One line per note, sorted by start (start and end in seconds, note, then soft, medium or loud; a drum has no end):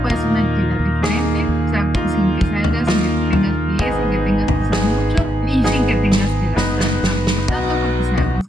0.00 0.12 C#4 medium
0.00 0.11 D#4 medium
0.00 0.11 F4 medium
0.00 0.12 F5 medium
0.00 0.11 G#5 medium
0.10 0.75 D#2 medium
0.10 1.45 A#2 medium
0.10 0.98 A#3 medium
0.10 0.98 D#4 medium
0.10 0.98 F4 medium
0.10 kick medium
0.10 floor tom medium
0.79 1.44 D#2 medium
1.03 1.90 A#3 medium
1.03 1.90 D#4 medium
1.03 1.90 G#4 medium
1.03 snare medium
1.48 2.37 D#2 medium
1.95 2.82 A#3 medium
1.95 2.82 D#4 medium
1.95 2.83 F4 medium
1.95 kick medium
1.95 floor tom soft
2.41 3.75 D#2 medium
2.41 kick medium
2.64 floor tom medium
2.87 3.75 A#3 medium
2.87 3.75 D#4 medium
2.87 3.75 F4 medium
2.87 snare medium
3.33 floor tom medium
3.79 4.45 G#1 medium
3.79 5.14 G#2 soft
3.79 5.14 D#3 soft
3.79 4.67 B3 medium
3.79 4.67 D#4 medium
3.79 4.67 G#4 medium
3.79 kick medium
3.79 floor tom medium
4.48 5.14 G#1 medium
4.48 floor tom medium
4.72 5.59 B3 medium
4.72 5.59 D#4 medium
4.72 5.60 G#4 medium
4.72 snare medium
5.17 6.52 G#1 medium
5.17 kick medium
5.64 6.52 B3 medium
5.64 6.52 D#4 medium
5.64 6.52 G#4 medium
5.64 snare soft
6.12 snare medium
6.56 6.99 F#1 medium
6.56 7.44 B3 medium
6.56 7.44 D#4 medium
6.56 7.44 B4 medium
6.56 snare medium
6.80 snare medium
7.03 7.45 F#1 medium
7.03 snare medium
7.27 snare medium
7.48 8.41 B1 medium
7.48 8.36 B3 medium
7.48 8.36 D#4 soft
7.48 8.36 F#4 medium
7.48 kick medium
7.48 floor tom medium
7.48 crash medium
8.18 floor tom medium